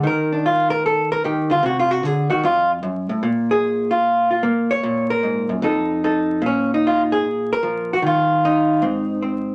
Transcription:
hollow-body jazz guitar
0.03 D#3 A#4
0.32 D4
0.46 F4
0.70 A#4
0.86 A4
1.12 A#4
1.24 D#3 G4
1.50 D3 F4
1.63 C3 F#4
1.79 F4
1.91 F#4
2.03 D3 G#4
2.30 D#3 F#4
2.43 F2 F4
2.83 F#2
3.09 A2
3.23 A#2
3.51 G#4
3.91 F4
4.31 F4
4.43 A#3
4.71 C#5
4.83 A#2
5.10 A#4
5.23 G#2
5.49 F#2
5.62 F2 D#4 A4
6.04 D#4 A4
6.42 A#2
6.46 C#4
6.74 D#4
6.87 F4
7.12 G#4
7.53 A#4
7.63 F3
7.93 F#4
8.02 D#3
8.06 F4
8.45 D#4
8.82 G#2 C4
9.22 C4

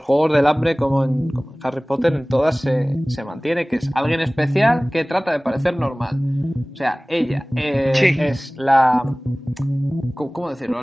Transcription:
tonewheel organ
0.34 C#3
0.56 B2
0.78 B2
0.90 C#3
1.21 E3
1.33 B2
1.98 B3
2.08 C#3
2.30 B2
2.51 B2
2.63 C#3
2.95 E3
3.06 B2
3.72 B3
3.83 C#3
4.04 B2
4.26 B2
4.37 C#3
4.69 E3
4.81 B2
5.46 B3
5.56 C#3
5.78 B2
6.00 B2
6.12 C#3
6.44 E3
6.55 B2
7.20 B3
7.30 C#3
7.52 B2
7.74 B2
7.85 C#3
8.17 E3
8.28 B2
8.93 B3
9.04 C#3
9.26 B2
9.47 B2
9.59 C#3
9.91 E3
10.03 B2
10.68 B3

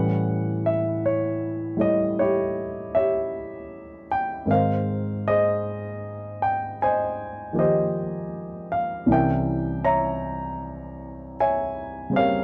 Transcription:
grand piano
Already playing: A2 E3 G3 C#4 B4 C#5 F#5
0.66 E5
1.06 C#5
1.77 G3 A3 E4 C#5
1.81 D#5
2.19 E4 G4 C#5
2.95 G4 C#5 E5
4.11 G5
4.46 G#2 D#3 G#3 C4 A#4
4.51 A#4 C5 F5
5.28 G#4 C5 D#5
6.42 G5
6.82 C5 D#5 G#5
7.53 D#3 F3 A#3 G4
7.59 G4 C5 D#5
8.72 F5
9.06 C2 C3 E3 C#4
9.11 A#4 E5 G5
9.85 C#5 E5 A#5
11.40 C#5 E5 G#5
12.10 C#3 G3 C4 G4
12.16 A#4 C#5 F5

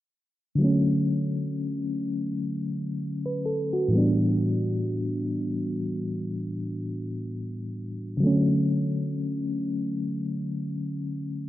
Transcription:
fm electric piano
0.55 D3 F#3
0.61 A3 C#4
3.26 B4
3.46 A4
3.73 F#4
3.88 A2 E3
3.93 G3 B3
3.98 D4
8.17 C#3 F#3
8.23 D3 A3 C#4

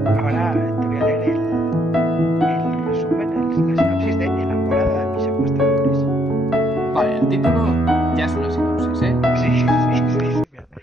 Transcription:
grand piano
Already playing: G#2 C#4 E4 G#4 B4 D#5
0.06 A2 E5
0.31 B3
0.55 E4
0.78 B3
1.01 A4 D#5
1.27 E4
1.52 B3
1.72 E3
1.94 B3 E5
2.19 E3
2.41 E4 F#5
2.65 B3
2.86 A4
3.11 E4
3.36 B3
3.57 E3
3.78 F#2 E5
4.02 A3
4.26 F#4
4.50 A3
4.71 A4 C#5
4.95 F#4
5.16 A3
5.39 C#3
5.60 A3 C#5
5.85 C#3
6.08 F#4
6.30 A3
6.52 A4 E5
6.77 F#4
6.98 A3 D#5
7.22 C#3
7.44 E2 E5
7.67 B3
7.87 D#4 F#5
8.12 B3
8.35 G#4
8.58 D#4
8.79 B3
9.01 B2
9.23 B3 E5
9.48 B2
9.68 D#4 G#5
9.92 B3
10.14 G#4
10.35 D#4

